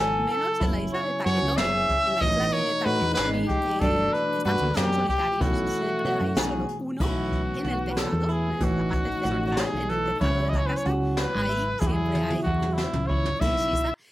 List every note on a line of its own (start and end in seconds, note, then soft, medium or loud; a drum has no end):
0.00 0.24 G#1 medium
0.00 0.58 C#3 medium
0.00 0.58 F#3 medium
0.00 0.59 B3 medium
0.00 0.59 E4 medium
0.00 0.27 A4 medium
0.00 0.37 G#5 medium
0.30 0.64 A4 medium
0.30 closed hi-hat medium
0.60 0.87 F#1 medium
0.60 2.18 C#3 medium
0.60 2.19 F#3 medium
0.60 2.19 B3 medium
0.60 2.22 C#4 loud
0.60 1.00 E4 medium
0.60 kick loud
0.60 closed hi-hat medium
0.64 2.20 E4 medium
0.93 1.23 C#5 medium
0.93 closed hi-hat medium
1.25 1.39 F#2 medium
1.25 1.45 F#4 medium
1.25 1.59 C#5 loud
1.25 snare soft
1.25 closed hi-hat medium
1.42 1.55 C#2 medium
1.57 1.84 F#1 medium
1.57 1.97 G#4 medium
1.57 2.22 E5 loud
1.57 snare loud
1.57 closed hi-hat medium
1.89 kick medium
1.89 closed hi-hat medium
2.20 2.48 A1 medium
2.20 3.78 B2 medium
2.20 2.61 E3 medium
2.20 3.78 E3 medium
2.20 3.79 A3 medium
2.20 3.79 C#4 medium
2.20 3.84 D#4 loud
2.20 2.54 D#5 loud
2.20 kick loud
2.20 closed hi-hat medium
2.53 2.86 C#5 medium
2.53 closed hi-hat medium
2.85 2.99 A2 medium
2.85 3.05 F#4 medium
2.85 3.14 B4 loud
2.85 closed hi-hat soft
3.01 3.14 E2 medium
3.15 3.44 G#1 medium
3.15 3.57 G#3 medium
3.15 3.30 B4 loud
3.15 snare loud
3.15 closed hi-hat medium
3.47 3.82 G4 medium
3.47 kick medium
3.47 closed hi-hat medium
3.80 4.08 G1 medium
3.80 5.37 B2 medium
3.80 5.39 E3 medium
3.80 5.39 A3 medium
3.80 4.21 D4 medium
3.80 5.15 D4 loud
3.80 5.39 D4 medium
3.80 4.14 A4 medium
3.80 kick loud
3.80 closed hi-hat medium
4.13 4.45 B4 medium
4.13 closed hi-hat medium
4.45 4.58 G2 medium
4.45 4.65 F#4 medium
4.45 4.78 B4 medium
4.45 closed hi-hat medium
4.61 4.74 D2 medium
4.77 5.03 F#2 medium
4.77 5.08 G4 medium
4.77 5.17 G4 medium
4.77 snare loud
4.77 closed hi-hat medium
5.08 5.43 G4 medium
5.08 kick medium
5.08 closed hi-hat medium
5.38 5.67 B1 medium
5.38 6.97 B2 medium
5.38 6.98 E3 soft
5.38 6.98 A3 medium
5.38 6.65 A3 medium
5.38 6.98 C#4 medium
5.38 5.81 E4 medium
5.38 6.69 F#4 medium
5.38 kick loud
5.38 closed hi-hat medium
5.73 closed hi-hat medium
6.05 6.18 B2 medium
6.05 6.25 F#4 medium
6.05 closed hi-hat medium
6.20 6.34 F#2 medium
6.37 6.64 B1 medium
6.37 6.77 G#4 medium
6.37 snare loud
6.37 closed hi-hat medium
6.69 closed hi-hat medium
6.99 7.53 B1 medium
6.99 8.57 B2 medium
6.99 8.58 E3 soft
6.99 8.58 A3 soft
6.99 8.63 B3 medium
6.99 8.59 C#4 medium
6.99 7.41 E4 medium
6.99 kick medium
6.99 crash medium
7.03 7.93 F#4 medium
7.32 kick medium
7.32 closed hi-hat soft
7.64 8.04 B1 medium
7.64 8.05 F#4 medium
7.64 closed hi-hat soft
7.91 8.00 B4 medium
7.97 8.33 A4 medium
7.97 snare medium
7.97 closed hi-hat medium
8.12 8.52 E2 medium
8.29 8.49 E4 medium
8.29 8.65 G#4 medium
8.29 closed hi-hat soft
8.59 9.13 A1 medium
8.59 10.17 B2 medium
8.59 10.17 E3 medium
8.59 9.00 E3 medium
8.59 10.18 A3 soft
8.59 10.18 C#4 medium
8.59 10.21 D#4 medium
8.59 kick medium
8.59 closed hi-hat medium
8.64 9.60 F#4 medium
8.93 kick medium
8.93 closed hi-hat medium
9.24 9.64 A1 medium
9.24 9.64 F#4 medium
9.24 closed hi-hat medium
9.57 9.91 G#4 medium
9.57 snare loud
9.57 closed hi-hat medium
9.73 10.13 B1 medium
9.89 10.09 E3 medium
9.89 10.20 A4 medium
9.89 closed hi-hat medium
10.20 10.74 C#2 medium
10.20 11.77 C#3 medium
10.20 11.78 F#3 medium
10.20 11.78 B3 medium
10.20 11.51 C#4 medium
10.20 10.61 E4 medium
10.20 11.79 E4 medium
10.20 10.51 C#5 medium
10.20 kick medium
10.20 closed hi-hat medium
10.49 10.59 D#5 medium
10.49 kick medium
10.49 closed hi-hat medium
10.57 10.68 C#5 medium
10.66 10.78 B4 medium
10.77 10.86 C#5 medium
10.85 11.25 C#2 medium
10.85 11.25 F#4 medium
10.85 closed hi-hat medium
11.17 11.81 B4 medium
11.17 snare loud
11.17 closed hi-hat medium
11.35 11.74 G#1 medium
11.49 11.69 E4 medium
11.49 closed hi-hat medium
11.80 12.34 E2 loud
11.80 13.38 C#3 medium
11.80 13.38 F#3 soft
11.80 13.39 B3 soft
11.80 12.21 E4 medium
11.80 13.06 E4 medium
11.80 13.39 E4 medium
11.80 11.89 G#4 medium
11.80 kick medium
11.80 closed hi-hat medium
11.87 11.94 F#4 medium
11.92 12.42 G#4 medium
12.15 high tom medium
12.30 high tom soft
12.43 12.85 E2 medium
12.43 12.75 F#4 medium
12.43 12.86 F#4 medium
12.43 kick medium
12.62 mid tom soft
12.73 13.09 E4 medium
12.78 snare medium
12.93 13.33 C#2 medium
12.93 mid tom medium
13.07 13.29 E4 medium
13.07 13.42 C#5 medium
13.07 kick medium
13.25 floor tom medium
13.39 13.94 B1 medium
13.39 13.94 C#3 medium
13.39 13.94 F#3 soft
13.39 13.94 B3 medium
13.39 13.94 E4 medium
13.39 13.81 E4 medium
13.39 13.94 E4 medium
13.39 13.94 E5 medium
13.39 kick medium
13.39 closed hi-hat medium
13.39 crash medium
13.73 kick medium
13.73 closed hi-hat medium